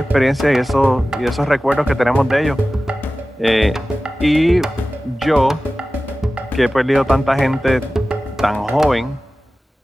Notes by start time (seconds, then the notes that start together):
0.10 bombo low, cowbell, djembe slap, djembe bass
0.40 cowbell, djembe slap, djembe tone
0.55 bombo rim, djembe slap
0.69 bombo rim, cowbell, djembe slap, djembe tone, djembe bass
0.84 cowbell, djembe slap, djembe tone, djembe bass
0.99 bombo rim, bombo low
1.13 bombo rim, cowbell, djembe slap
1.27 djembe slap, djembe tone, djembe bass
1.43 bombo rim, cowbell
1.72 bombo rim, cowbell, djembe slap, djembe tone
1.86 bombo rim, bombo low, cowbell, djembe bass
2.15 cowbell, djembe slap, djembe tone, djembe bass
2.30 bombo rim, djembe tone
2.44 bombo rim, cowbell, djembe tone, djembe bass
2.59 bombo rim, cowbell, djembe slap, djembe tone, djembe bass
2.74 bombo low, djembe tone
2.88 bombo rim, cowbell, djembe tone
3.03 djembe slap, djembe tone, djembe bass
3.19 cowbell
3.47 bombo rim, cowbell, djembe slap, djembe tone
3.62 bombo rim, bombo low, cowbell, djembe bass
3.75 djembe slap
3.90 cowbell, djembe tone
4.06 bombo rim
4.20 bombo rim, cowbell, djembe bass
4.35 bombo rim, cowbell, djembe slap, djembe tone
4.49 bombo low, djembe tone
4.63 bombo rim, cowbell, djembe slap
4.78 djembe slap, djembe tone, djembe bass
4.93 cowbell
5.22 bombo rim, cowbell, djembe slap, djembe tone
5.36 bombo rim, bombo low, cowbell, djembe tone, djembe bass
5.50 djembe slap
5.65 cowbell, djembe tone
5.79 bombo rim
5.94 bombo rim, cowbell, djembe bass
6.08 bombo rim, cowbell, djembe slap, djembe tone
6.23 bombo low, djembe tone
6.37 bombo rim, cowbell
6.52 djembe slap, djembe tone, djembe bass
6.66 cowbell
6.95 bombo rim, cowbell, djembe slap, djembe tone
7.09 bombo low, cowbell, djembe tone, djembe bass
7.39 bombo rim, cowbell, djembe slap, djembe tone
7.53 bombo rim
7.68 cowbell, djembe tone, djembe bass
7.82 cowbell, djembe slap, djembe tone
7.96 bombo low, djembe tone
8.11 bombo rim, cowbell, djembe slap, djembe tone
8.26 bombo rim, djembe bass
8.39 bombo rim, cowbell, djembe slap, djembe bass
8.55 djembe slap
8.68 bombo rim, cowbell, djembe slap
8.83 bombo low, cowbell, djembe slap, djembe bass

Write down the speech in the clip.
experiencias y, eso, y esos recuerdos que tenemos de ellos. y yo, que he perdido tanta gente tan joven,